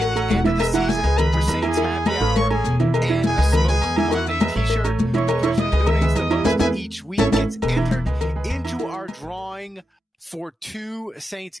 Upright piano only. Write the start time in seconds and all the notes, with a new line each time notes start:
Already playing: A3 A4 C#5
0.16 A3 A4 C#5
0.44 E3 E4 E5
0.59 G#3 G#4 B4
0.73 E3 E4 E5
1.03 G#3 G#4 B4
1.33 G#3 G#4 B4
1.62 E3 E4 E5
1.77 E3 E4 E5
2.07 G#3 G#4 B4
2.21 A3 A4 C#5
2.51 A3 A4 C#5
2.80 E3 E4 E5
2.95 G#3 G#4 B4
3.09 E3 E4 E5
3.38 G#3 G#4 B4
3.68 G#3 G#4 B4
3.97 E3 E4 E5
4.12 E3 E4 E5
4.40 G#3 G#4 B4
4.55 A3 A4 C#5
4.85 A3 A4 C#5
5.14 E3 E4 E5
5.28 G#3 G#4 B4
5.43 E3 E4 E5
5.72 G#3 G#4 B4
6.01 G#3 G#4 B4
6.30 E3 E4 E5
6.44 E4 G#4 B4
6.60 E4 G#4 B4
7.18 C#4 E4 A4
7.33 C#4 E4 A4
7.62 G#3 G#4 B4
7.76 E3 E4 E5
8.06 G#3 G#4 B4
8.36 G#3 G#4 B4
8.64 E3 E4 E5
8.79 E3 E4 E5
9.08 G#3 G#4 B4
9.23 A3 A4 C#5
9.52 A3 A4 C#5
9.82 E3 E4 E5